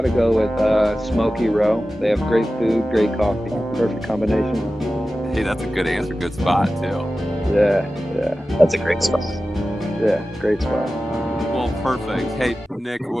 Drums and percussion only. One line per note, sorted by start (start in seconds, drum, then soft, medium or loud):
0.05 kick soft
0.05 snare soft
0.31 snare soft
0.57 cross-stick medium
0.57 snare soft
0.84 kick soft
0.84 snare soft
1.10 kick medium
1.10 snare soft
1.36 cross-stick medium
1.36 snare soft
1.62 snare soft
1.89 kick soft
1.89 snare soft
2.15 kick soft
2.15 cross-stick medium
2.15 snare soft
2.42 snare soft
2.68 snare soft
2.95 kick soft
2.95 cross-stick medium
2.95 snare soft
3.21 kick medium
3.21 snare soft
3.48 snare soft
3.74 cross-stick medium
3.74 snare soft
4.01 kick soft
4.01 snare soft
4.27 kick medium
4.27 snare soft
4.54 snare soft
4.80 cross-stick medium
4.80 snare soft
5.06 kick soft
5.06 snare soft
5.33 kick medium
5.33 snare soft
5.59 cross-stick soft
5.59 snare soft
5.85 snare soft
6.03 mid tom soft
6.20 floor tom medium
6.38 kick medium
6.38 cross-stick soft
6.38 snare soft
6.64 snare soft
6.91 snare soft
7.17 kick soft
7.17 cross-stick soft
7.17 snare soft
7.43 kick medium
7.43 snare soft
7.70 snare soft
7.96 cross-stick medium
7.96 snare soft
8.22 kick soft
8.22 snare soft
8.48 kick soft
8.48 snare soft
8.75 snare soft
9.01 cross-stick soft
9.01 snare soft
9.28 kick soft
9.28 snare soft
9.54 kick medium
9.54 snare soft
9.80 cross-stick soft
9.80 snare soft
10.07 snare soft
10.33 kick soft
10.33 snare soft
10.59 kick medium
10.59 cross-stick soft
10.59 snare soft
10.86 snare soft
11.12 snare soft
11.39 kick soft
11.39 cross-stick medium
11.39 snare soft
11.65 kick medium
11.65 snare soft
11.91 snare soft
12.18 cross-stick medium
12.18 snare soft
12.44 kick soft
12.44 snare soft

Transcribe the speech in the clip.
to go with uh, Smokey Row. They have great food, great coffee, perfect combination. Hey, that's a good answer. Good spot too. Yeah, yeah. That's a great that's, spot yeah, great spot. Well, perfect. Hey, Nick,